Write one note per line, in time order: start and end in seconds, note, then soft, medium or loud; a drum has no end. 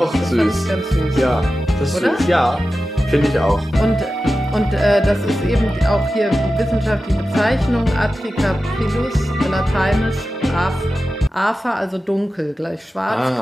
0.00 1.64 A3 medium
0.00 1.65 D#4 medium
0.00 1.65 G4 medium
0.14 0.51 F2 medium
0.14 0.30 D#3 medium
0.14 0.30 A3 medium
0.14 0.31 C4 medium
0.14 0.31 G4 medium
0.14 snare loud
0.14 closed hi-hat medium
0.40 0.67 G4 medium
0.40 closed hi-hat medium
0.54 0.77 F2 medium
0.66 1.44 A4 medium
0.66 closed hi-hat medium
0.91 1.28 C2 medium
0.91 kick medium
0.91 closed hi-hat medium
1.16 1.33 D#3 medium
1.16 1.33 A3 medium
1.16 1.34 C4 medium
1.16 1.34 G4 medium
1.16 snare loud
1.16 closed hi-hat medium
1.31 1.66 D#2 medium
1.31 snare soft
1.42 1.60 A3 soft
1.42 1.59 C4 soft
1.42 1.58 G4 soft
1.42 1.96 C5 medium
1.42 kick medium
1.42 closed hi-hat medium
1.67 1.92 F2 loud
1.67 1.84 D#3 medium
1.67 3.70 G#3 medium
1.67 1.85 G#3 medium
1.67 1.85 C4 medium
1.67 3.70 D#4 medium
1.67 3.71 G4 medium
1.67 1.85 G#4 medium
1.67 kick loud
1.67 closed hi-hat medium
1.94 2.21 A#4 medium
1.94 closed hi-hat medium
2.19 2.56 F2 medium
2.19 2.36 D#3 medium
2.19 2.36 G#3 medium
2.19 2.36 C4 medium
2.19 2.45 G#4 medium
2.19 2.37 G#4 medium
2.19 snare medium
2.19 closed hi-hat medium
2.45 closed hi-hat medium
2.57 2.83 F2 medium
2.57 2.62 A#4 medium
2.71 2.98 C5 medium
2.71 closed hi-hat medium
2.97 3.34 C2 medium
2.97 3.47 D#5 medium
2.97 kick medium
2.97 closed hi-hat medium
3.21 3.38 D#3 medium
3.21 3.39 G#3 medium
3.21 3.39 C4 medium
3.21 3.40 G#4 medium
3.21 snare loud
3.21 closed hi-hat medium
3.37 3.72 D#2 medium
3.49 kick medium
3.49 closed hi-hat medium
3.73 3.99 C2 loud
3.73 3.90 E3 medium
3.73 7.82 A#3 medium
3.73 3.90 A#3 medium
3.73 3.91 D4 medium
3.73 7.83 D4 medium
3.73 7.83 E4 medium
3.73 3.91 G4 medium
3.73 3.99 E5 loud
3.73 kick loud
3.73 closed hi-hat medium
4.01 4.74 F#5 loud
4.01 closed hi-hat medium
4.24 4.62 C2 medium
4.24 4.41 E3 medium
4.24 4.42 A#3 medium
4.24 4.42 D4 medium
4.24 4.43 G4 medium
4.24 snare loud
4.24 closed hi-hat medium
4.53 closed hi-hat medium
4.65 4.89 C2 medium
4.78 5.05 E5 medium
4.78 closed hi-hat medium
5.04 5.40 G2 medium
5.04 5.57 C5 medium
5.04 kick medium
5.04 closed hi-hat medium
5.28 5.45 E3 medium
5.28 5.45 A#3 medium
5.28 5.46 D4 medium
5.28 5.46 G4 medium
5.28 snare loud
5.28 closed hi-hat medium
5.43 5.78 A#1 medium
5.54 5.72 A#3 soft
5.54 5.72 D4 soft
5.54 5.71 G4 soft
5.54 5.81 D#5 medium
5.54 kick medium
5.54 closed hi-hat medium
5.81 6.05 C2 medium
5.81 7.57 E5 medium
5.81 kick loud
5.81 closed hi-hat medium
6.07 closed hi-hat medium
6.31 6.69 C2 medium
6.31 6.48 E3 medium
6.31 6.48 A#3 medium
6.31 6.49 D4 medium
6.31 6.49 G4 medium
6.31 snare loud
6.31 closed hi-hat medium
6.58 closed hi-hat medium
6.72 6.96 C2 medium
6.84 closed hi-hat medium
7.10 7.46 G2 medium
7.10 kick medium
7.10 closed hi-hat medium
7.35 7.51 E3 medium
7.35 7.51 A#3 medium
7.35 7.52 D4 medium
7.35 7.52 G4 medium
7.35 snare loud
7.35 closed hi-hat medium
7.50 7.85 A#1 medium
7.60 7.78 A#3 soft
7.60 7.78 D4 soft
7.60 7.77 G4 medium
7.60 kick medium
7.60 closed hi-hat medium
7.86 8.11 G1 medium
7.86 8.03 F3 medium
7.86 9.89 A3 medium
7.86 8.03 B3 medium
7.86 9.89 B3 medium
7.86 8.03 D4 medium
7.86 9.90 F4 medium
7.86 8.04 A4 medium
7.86 kick loud
7.86 closed hi-hat medium
8.13 closed hi-hat medium
8.38 8.75 G1 medium
8.38 8.54 F3 medium
8.38 8.54 B3 medium
8.38 8.55 D4 medium
8.38 8.55 A4 medium
8.38 snare medium
8.38 closed hi-hat medium
8.64 9.71 G4 medium
8.64 closed hi-hat medium
8.78 9.02 G1 medium
8.89 closed hi-hat medium
9.14 9.52 D2 medium
9.14 kick medium
9.14 closed hi-hat medium
9.40 9.57 F3 medium
9.40 9.57 B3 medium
9.40 9.58 D4 medium
9.40 9.58 A4 medium
9.40 snare medium
9.40 closed hi-hat medium
9.55 9.90 F1 medium
9.66 9.84 B3 soft
9.66 9.84 D4 soft
9.66 9.83 A4 soft
9.66 10.17 A4 medium
9.66 kick medium
9.66 closed hi-hat medium
9.92 10.16 F1 medium
9.92 10.08 D#3 medium
9.92 11.27 A3 medium
9.92 10.09 A3 medium
9.92 10.09 C4 medium
9.92 11.27 D#4 medium
9.92 11.27 G4 medium
9.92 10.10 G4 medium
9.92 kick loud
9.92 closed hi-hat medium
10.18 10.42 C5 medium
10.18 closed hi-hat medium
10.42 10.81 F1 medium
10.42 10.60 D#3 medium
10.42 10.60 A3 medium
10.42 10.61 C4 medium
10.42 10.61 G4 medium
10.42 10.85 A4 medium
10.42 snare loud
10.42 closed hi-hat medium
10.69 closed hi-hat medium
10.84 11.08 F1 medium
10.91 10.95 B4 medium
10.91 11.27 C5 medium
10.91 closed hi-hat medium
11.21 11.27 C2 medium
11.21 kick medium
11.21 closed hi-hat medium